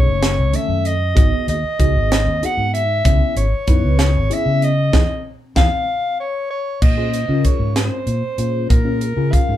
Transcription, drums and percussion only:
0, 0, Header, 1, 2, 480
1, 0, Start_track
1, 0, Tempo, 628272
1, 888, Time_signature, 6, 3, 24, 8
1, 7311, End_track
2, 0, Start_track
2, 0, Title_t, "Drums"
2, 172, Note_on_c, 9, 42, 80
2, 173, Note_on_c, 9, 38, 102
2, 248, Note_off_c, 9, 42, 0
2, 249, Note_off_c, 9, 38, 0
2, 408, Note_on_c, 9, 42, 60
2, 485, Note_off_c, 9, 42, 0
2, 650, Note_on_c, 9, 42, 58
2, 727, Note_off_c, 9, 42, 0
2, 891, Note_on_c, 9, 36, 105
2, 891, Note_on_c, 9, 42, 83
2, 967, Note_off_c, 9, 36, 0
2, 968, Note_off_c, 9, 42, 0
2, 1132, Note_on_c, 9, 42, 61
2, 1208, Note_off_c, 9, 42, 0
2, 1372, Note_on_c, 9, 36, 76
2, 1372, Note_on_c, 9, 42, 59
2, 1448, Note_off_c, 9, 36, 0
2, 1448, Note_off_c, 9, 42, 0
2, 1617, Note_on_c, 9, 42, 89
2, 1618, Note_on_c, 9, 38, 110
2, 1694, Note_off_c, 9, 42, 0
2, 1695, Note_off_c, 9, 38, 0
2, 1857, Note_on_c, 9, 42, 63
2, 1933, Note_off_c, 9, 42, 0
2, 2098, Note_on_c, 9, 42, 61
2, 2175, Note_off_c, 9, 42, 0
2, 2330, Note_on_c, 9, 42, 83
2, 2331, Note_on_c, 9, 36, 103
2, 2407, Note_off_c, 9, 42, 0
2, 2408, Note_off_c, 9, 36, 0
2, 2571, Note_on_c, 9, 42, 63
2, 2648, Note_off_c, 9, 42, 0
2, 2807, Note_on_c, 9, 42, 59
2, 2809, Note_on_c, 9, 36, 76
2, 2883, Note_off_c, 9, 42, 0
2, 2885, Note_off_c, 9, 36, 0
2, 3047, Note_on_c, 9, 42, 87
2, 3048, Note_on_c, 9, 38, 117
2, 3123, Note_off_c, 9, 42, 0
2, 3124, Note_off_c, 9, 38, 0
2, 3291, Note_on_c, 9, 42, 61
2, 3368, Note_off_c, 9, 42, 0
2, 3531, Note_on_c, 9, 42, 59
2, 3608, Note_off_c, 9, 42, 0
2, 3769, Note_on_c, 9, 36, 94
2, 3770, Note_on_c, 9, 38, 91
2, 3846, Note_off_c, 9, 36, 0
2, 3846, Note_off_c, 9, 38, 0
2, 4249, Note_on_c, 9, 36, 87
2, 4249, Note_on_c, 9, 38, 89
2, 4325, Note_off_c, 9, 36, 0
2, 4325, Note_off_c, 9, 38, 0
2, 5211, Note_on_c, 9, 36, 96
2, 5211, Note_on_c, 9, 49, 80
2, 5287, Note_off_c, 9, 36, 0
2, 5288, Note_off_c, 9, 49, 0
2, 5451, Note_on_c, 9, 42, 53
2, 5528, Note_off_c, 9, 42, 0
2, 5688, Note_on_c, 9, 42, 60
2, 5690, Note_on_c, 9, 36, 64
2, 5765, Note_off_c, 9, 42, 0
2, 5766, Note_off_c, 9, 36, 0
2, 5927, Note_on_c, 9, 42, 78
2, 5928, Note_on_c, 9, 38, 94
2, 6004, Note_off_c, 9, 42, 0
2, 6005, Note_off_c, 9, 38, 0
2, 6164, Note_on_c, 9, 42, 55
2, 6241, Note_off_c, 9, 42, 0
2, 6404, Note_on_c, 9, 42, 55
2, 6480, Note_off_c, 9, 42, 0
2, 6649, Note_on_c, 9, 36, 96
2, 6649, Note_on_c, 9, 42, 72
2, 6725, Note_off_c, 9, 36, 0
2, 6726, Note_off_c, 9, 42, 0
2, 6885, Note_on_c, 9, 42, 52
2, 6961, Note_off_c, 9, 42, 0
2, 7129, Note_on_c, 9, 36, 68
2, 7132, Note_on_c, 9, 42, 56
2, 7205, Note_off_c, 9, 36, 0
2, 7208, Note_off_c, 9, 42, 0
2, 7311, End_track
0, 0, End_of_file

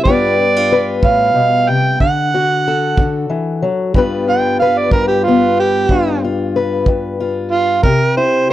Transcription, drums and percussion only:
0, 0, Header, 1, 2, 480
1, 0, Start_track
1, 0, Tempo, 648649
1, 44, Time_signature, 12, 3, 24, 8
1, 6308, End_track
2, 0, Start_track
2, 0, Title_t, "Drums"
2, 40, Note_on_c, 9, 36, 63
2, 114, Note_off_c, 9, 36, 0
2, 760, Note_on_c, 9, 36, 71
2, 834, Note_off_c, 9, 36, 0
2, 1483, Note_on_c, 9, 36, 52
2, 1557, Note_off_c, 9, 36, 0
2, 2201, Note_on_c, 9, 36, 66
2, 2275, Note_off_c, 9, 36, 0
2, 2918, Note_on_c, 9, 36, 60
2, 2992, Note_off_c, 9, 36, 0
2, 3636, Note_on_c, 9, 36, 66
2, 3710, Note_off_c, 9, 36, 0
2, 4359, Note_on_c, 9, 36, 57
2, 4433, Note_off_c, 9, 36, 0
2, 5078, Note_on_c, 9, 36, 62
2, 5152, Note_off_c, 9, 36, 0
2, 5798, Note_on_c, 9, 36, 67
2, 5872, Note_off_c, 9, 36, 0
2, 6308, End_track
0, 0, End_of_file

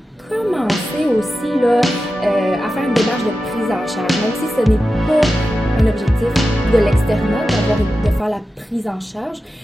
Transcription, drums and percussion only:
0, 0, Header, 1, 2, 480
1, 0, Start_track
1, 0, Tempo, 566038
1, 113, Time_signature, 4, 2, 24, 8
1, 6957, End_track
2, 0, Start_track
2, 0, Title_t, "Drums"
2, 592, Note_on_c, 9, 38, 116
2, 677, Note_off_c, 9, 38, 0
2, 1553, Note_on_c, 9, 38, 114
2, 1637, Note_off_c, 9, 38, 0
2, 2512, Note_on_c, 9, 38, 120
2, 2597, Note_off_c, 9, 38, 0
2, 3472, Note_on_c, 9, 38, 118
2, 3557, Note_off_c, 9, 38, 0
2, 3953, Note_on_c, 9, 36, 123
2, 4037, Note_off_c, 9, 36, 0
2, 4433, Note_on_c, 9, 38, 120
2, 4517, Note_off_c, 9, 38, 0
2, 4913, Note_on_c, 9, 36, 124
2, 4998, Note_off_c, 9, 36, 0
2, 5153, Note_on_c, 9, 36, 108
2, 5237, Note_off_c, 9, 36, 0
2, 5393, Note_on_c, 9, 38, 119
2, 5477, Note_off_c, 9, 38, 0
2, 5872, Note_on_c, 9, 36, 120
2, 5957, Note_off_c, 9, 36, 0
2, 6352, Note_on_c, 9, 38, 122
2, 6437, Note_off_c, 9, 38, 0
2, 6592, Note_on_c, 9, 36, 64
2, 6677, Note_off_c, 9, 36, 0
2, 6833, Note_on_c, 9, 36, 118
2, 6917, Note_off_c, 9, 36, 0
2, 6957, End_track
0, 0, End_of_file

